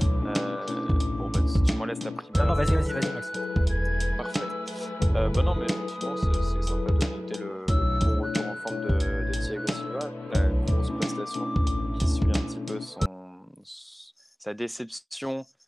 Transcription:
Already playing: tine electric piano B2 A3 D4 E4 C#5, string section D3 A3 B3
0.01 upright bass B1, flute D6, kick, closed hi-hat
0.21 tine electric piano B2 A3 C#4 D4 E4
0.35 snare, closed hi-hat
0.68 tine electric piano B2 A3 C#4 D4 E4, closed hi-hat
0.89 upright bass A1, kick
1.00 closed hi-hat
1.34 tine electric piano B2 A3 C#4 D4 E4, kick, closed hi-hat
1.55 upright bass B1, kick
1.68 snare, closed hi-hat
2.01 snare, closed hi-hat
2.34 upright bass F#1, tine electric piano F#3 E4 G#4 A4 B4, string section F#3 A3 E4 B4 G#5, flute E6, kick, closed hi-hat
2.68 tine electric piano F#3 E4 G#4 A4 B4, kick, closed hi-hat
2.89 flute F#6
3.02 snare, closed hi-hat
3.34 tine electric piano F#3 E4 G#4 A4 B4, closed hi-hat
3.56 upright bass E1, kick
3.67 flute G#6, closed hi-hat
4.00 closed hi-hat
4.23 flute F#6
4.34 flute E6, snare, closed hi-hat
4.68 closed hi-hat
5.00 upright bass F#1, tine electric piano F#3 E4 G#4 A4 B4, kick, closed hi-hat
5.34 upright bass F#1, flute D#6, kick, closed hi-hat
5.56 tine electric piano F#3 E4 G#4 A4 B4
5.68 snare, closed hi-hat
5.88 closed hi-hat
6.01 tine electric piano F#3 E4 G#4 A4 B4, closed hi-hat
6.23 upright bass E1, kick
6.34 closed hi-hat
6.67 tine electric piano F#3 E4 G#4 A4 B4, closed hi-hat
6.89 upright bass F#1, kick
7.01 snare, closed hi-hat
7.34 closed hi-hat
7.66 upright bass B1, tine electric piano B2 A3 D4 E4 C#5, string section D3 A3 B3, flute E6, kick, closed hi-hat
8.01 tine electric piano B2 A3 D4 E4 C#5, kick, closed hi-hat
8.23 flute F#6
8.35 snare, closed hi-hat
8.67 tine electric piano B2 A3 D4 E4 C#5, closed hi-hat
8.89 upright bass A1, kick
9.00 flute G#6, closed hi-hat
9.33 closed hi-hat
9.56 flute F#6
9.67 flute E6, snare, closed hi-hat
10.01 closed hi-hat
10.32 upright bass B1, tine electric piano B2 A3 D4 E4 C#5, kick, closed hi-hat
10.68 upright bass B1, flute D6, kick, closed hi-hat
10.88 tine electric piano B2 A3 C#4 D4 E4
11.02 snare, closed hi-hat
11.34 tine electric piano B2 A3 C#4 D4 E4, closed hi-hat
11.56 upright bass A1, kick
11.67 closed hi-hat
12.00 tine electric piano B2 A3 C#4 D4 E4, kick, closed hi-hat
12.22 upright bass B1, kick
12.34 snare, closed hi-hat
12.68 snare, closed hi-hat
13.00 upright bass F#1, tine electric piano F#3 E4 G#4 A4 B4, string section F#3 A3 E4 B4 G#5, flute E6, kick, closed hi-hat

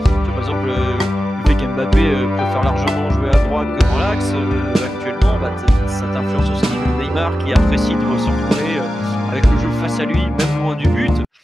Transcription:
Already playing: steel-string acoustic guitar D3, nylon-string guitar B4, analog synth pad D5 D6
0.05 cello section G2, steel-string acoustic guitar G3 D4 G4 B4, grand piano G3, analog synth pad B4 G5, kick, floor tom
0.52 grand piano D4
0.75 cello section G2, floor tom
0.98 grand piano G3, cross-stick
1.45 cello section G2, grand piano D4, steel-string acoustic guitar G4 B4, kick
1.49 steel-string acoustic guitar D4
1.92 steel-string acoustic guitar G3 D4 G4, grand piano G3, analog synth pad F4, kick
1.96 steel-string acoustic guitar B4
2.39 grand piano G5
2.63 floor tom
2.86 grand piano D4 E5, cross-stick
3.10 floor tom
3.33 cello section D2, grand piano D5, kick
3.79 cello section G2, grand piano G3 B3 D4, steel-string acoustic guitar G3 D4 G4, analog synth pad B4 D5 G5 D6, kick, floor tom, crash
3.84 steel-string acoustic guitar B4
4.51 floor tom
4.75 snare
5.22 cello section F2, kick
5.68 cello section G2, steel-string acoustic guitar G3 D4 G4 B4, analog synth pad E6, kick, floor tom
6.38 floor tom
6.63 cello section B2, snare
6.85 floor tom
7.08 cello section F2, steel-string acoustic guitar D4 G4 B4
7.55 steel-string acoustic guitar A#2 F3 G#3 D4 F4, cello section A#2, grand piano G#3 C4 D4, analog synth pad A#4 F5 G#5 D6, kick, floor tom
7.60 steel-string acoustic guitar A#4
8.27 floor tom
8.51 snare
8.97 cello section G#2
9.42 cello section A#2, steel-string acoustic guitar G#3 D4 F4 A#4, kick, floor tom
10.14 floor tom
10.36 cello section D3, snare
10.84 cello section A#2, steel-string acoustic guitar G#3 D4 F4 A#4, mid tom
11.08 floor tom

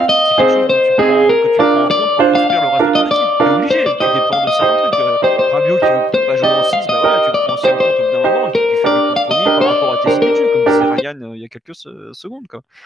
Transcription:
0.09 clean electric guitar D#5
0.38 upright piano C4 D#4 G#4, clean electric guitar C5
0.69 clean electric guitar C5
0.98 upright piano C4 D#4 G#4, clean electric guitar G#4
1.29 clean electric guitar A#4
1.59 upright piano D4 F4 A#4, clean electric guitar D5
1.91 clean electric guitar D5
2.19 upright piano D4 F4 C5
2.35 clean electric guitar F5
2.50 clean electric guitar F5
2.79 upright piano D4 F4 A#4
2.95 clean electric guitar D#5
3.11 clean electric guitar D5
3.40 upright piano D4 F4 A#4
3.70 clean electric guitar C5
3.86 clean electric guitar D5
4.00 upright piano D#4 G4 C5, clean electric guitar D#5
4.33 clean electric guitar F5
4.47 clean electric guitar D#5
4.61 upright piano D#4 G4 C5
4.93 clean electric guitar D5
5.22 upright piano D#4 G4 C5, clean electric guitar C5
5.39 clean electric guitar C5
5.82 upright piano D#4 G4 D#5
6.14 clean electric guitar C5
6.42 upright piano D#4 G4 D5, clean electric guitar D#5
6.73 clean electric guitar F5
6.89 clean electric guitar D#5
7.03 upright piano D#4 G4 A#4
7.34 clean electric guitar D5
7.49 clean electric guitar D5
7.63 upright piano D#4 G4 C5, clean electric guitar C5
7.80 clean electric guitar C5
8.24 upright piano D#4 G4 C5
8.55 clean electric guitar A#4
8.84 upright piano D4 G4 A#4, clean electric guitar D5
9.16 clean electric guitar F5
9.31 clean electric guitar D#5
9.45 upright piano D4 G4 A#4
9.61 clean electric guitar D5
10.06 upright piano D4 G4 C5, clean electric guitar A#4
10.22 clean electric guitar A#4
10.66 upright piano D4 G4 A#4 D5
10.81 upright piano G5
10.98 clean electric guitar C5

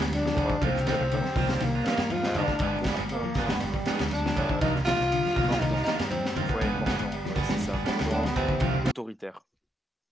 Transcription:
Already playing: reed electric piano F3 G#3 B3 D4
0.00 fingered electric bass D2, clean electric guitar G3, snare, ride bell
0.12 trombone D4, snare, ride bell, high conga
0.17 tenor saxophone D4
0.26 clean electric guitar F3, snare
0.37 fingered electric bass D2, clean electric guitar F3 B3 G#4, muted clean electric guitar stroke, kick, ride bell, high conga, low conga
0.49 clean electric guitar D#3, kick
0.61 fingered electric bass C2, clean electric guitar D#3 F3 A#3 D4 F4, reed electric piano D#3 F3 A#3 D4, trombone C4, tenor saxophone C4, kick, ride bell
0.74 snare, low conga
0.87 clean electric guitar D#3 A#3 D4 F4, trombone C4, tenor saxophone C4, snare, ride bell, high conga
1.00 fingered electric bass C2
1.11 clean electric guitar D3, ride bell, high conga
1.24 snare, high conga
1.35 fingered electric bass C2, clean electric guitar D#3 F3 A#3 D4 F4, reed electric piano A#3 D4, kick, open hi-hat, low conga
1.48 reed electric piano D#3 F3 A#3 D4, clean electric guitar A#3 D4 F4, snare, high conga
1.60 fingered electric bass C2, clean electric guitar D#3, trombone A#3, tenor saxophone A#3, snare, ride bell, high conga
1.75 clean electric guitar A#3 D4 F4
1.86 clean electric guitar D#3 A#3 D4 F4, reed electric piano D#3 F3 A#3 D4, muted fingered electric bass stroke, snare, ride bell, high conga
1.97 fingered electric bass G2, snare, ride bell
2.10 clean electric guitar F3, tenor saxophone F4, trombone F4, ride bell, high conga
2.23 snare
2.34 fingered electric bass G2, clean electric guitar D#3 A#3, tenor saxophone D4, trombone D4, snare, ride bell, low conga
2.38 clean electric guitar D4 F4
2.48 kick, snare
2.59 fingered electric bass G1, reed electric piano F3 G#3 B3 D4, clean electric guitar F3 G#3 B3, kick, ride bell
2.63 clean electric guitar D4 G#4
2.76 clean electric guitar G3
2.84 clean electric guitar F3 B3, kick, snare, ride bell, high conga
2.88 trombone section G3, clean electric guitar D4 G#4
2.96 fingered electric bass G1, clean electric guitar G#3, snare, ride bell
3.09 trombone section A#3, ride bell, high conga
3.23 clean electric guitar F3, high conga
3.34 fingered electric bass G1, clean electric guitar F3 B3 D4, reed electric piano B3 D4, kick, snare, open hi-hat, low conga
3.38 clean electric guitar G#4
3.49 reed electric piano F3 G#3 B3 D4, clean electric guitar G#3, trombone section B3, snare, high conga
3.60 fingered electric bass G1, trombone section G3, snare, ride bell, high conga
3.74 clean electric guitar G3, kick
3.86 clean electric guitar F3 B3 D4 G#4, reed electric piano F3 G#3 B3 D4, muted fingered electric bass stroke, snare, ride bell, high conga
3.99 fingered electric bass D2, clean electric guitar G3, snare, ride bell
4.11 tenor saxophone D4, trombone D4, ride bell, high conga
4.26 clean electric guitar F3, snare
4.36 fingered electric bass G2, clean electric guitar F3 B3 D4 G#4, kick, ride bell, low conga
4.49 clean electric guitar D#3, kick
4.61 fingered electric bass C2, clean electric guitar D#3 F3 A#3 D4 F4, reed electric piano D#3 F3 A#3 D4, tenor saxophone D#4, trombone D#4, kick, ride bell
4.76 snare, low conga
4.85 clean electric guitar D#3 F3 A#3 D4 F4, tenor saxophone F4, trombone F4, snare, ride bell, high conga
5.00 fingered electric bass C2, snare
5.12 clean electric guitar D3, ride bell, high conga
5.25 snare, high conga
5.36 fingered electric bass C2, clean electric guitar D#3 F3 A#3 D4 F4, reed electric piano A#3 D4, kick, open hi-hat, low conga
5.49 reed electric piano D#3 F3 A#3 D4, clean electric guitar A#3 D4 F4, snare, high conga
5.59 fingered electric bass C2, trombone D#4, tenor saxophone D#4, ride bell, high conga
5.63 clean electric guitar D#3
5.74 clean electric guitar A#3 D4 F4, snare
5.84 reed electric piano D#3 F3 A#3 D4, clean electric guitar A#3 D4 F4, tenor saxophone D#4, trombone D#4, snare, ride bell, high conga
5.88 clean electric guitar G3
5.99 fingered electric bass G2, snare, ride bell
6.09 clean electric guitar F3, trombone C4, tenor saxophone C4, ride bell, high conga
6.26 snare
6.36 fingered electric bass G2, clean electric guitar D#3 A#3 F4, ride bell, high conga, low conga
6.48 tenor saxophone B3, trombone B3, kick
6.61 fingered electric bass G1, clean electric guitar F3 G#3 B3 D4 G#4, reed electric piano F3 G#3 B3 D4, kick, ride bell, high conga
6.74 clean electric guitar G3, low conga
6.85 clean electric guitar F3 B3 D4 G#4, kick, snare, ride bell, high conga
6.99 fingered electric bass G1, clean electric guitar G#3, ride bell
7.12 trombone section G3, ride bell, high conga
7.25 clean electric guitar F3, snare, high conga
7.35 fingered electric bass G1, clean electric guitar F3 B3 D4 G#4, reed electric piano B3 D4, kick, snare, open hi-hat, low conga
7.49 reed electric piano F3 G#3 B3 D4, clean electric guitar G#3, snare, high conga
7.61 fingered electric bass G1, trombone section G3, snare, ride bell, high conga
7.73 clean electric guitar G3 B3 D4 G#4, kick
7.85 clean electric guitar F3 B3 D4, reed electric piano F3 G#3 B3, muted fingered electric bass stroke, snare, ride bell, high conga
7.89 reed electric piano D4
7.99 fingered electric bass D2, clean electric guitar G3, snare, ride bell
8.10 trombone D3, trombone section B3, tenor saxophone D4, ride bell, high conga
8.23 clean electric guitar F3, snare, high conga
8.35 fingered electric bass D2, trombone C3, clean electric guitar F3 B3 D4 G#4, tenor saxophone C4, kick, ride bell
8.48 clean electric guitar D#3, kick, low conga
8.60 fingered electric bass C2, clean electric guitar D#3 F3 A#3 D4 F4, reed electric piano D#3 F3 A#3 D4, kick, ride bell, high conga
8.74 low conga
8.85 trombone C3, clean electric guitar D#3 A#3 D4 F4, tenor saxophone C4, snare, ride bell, high conga

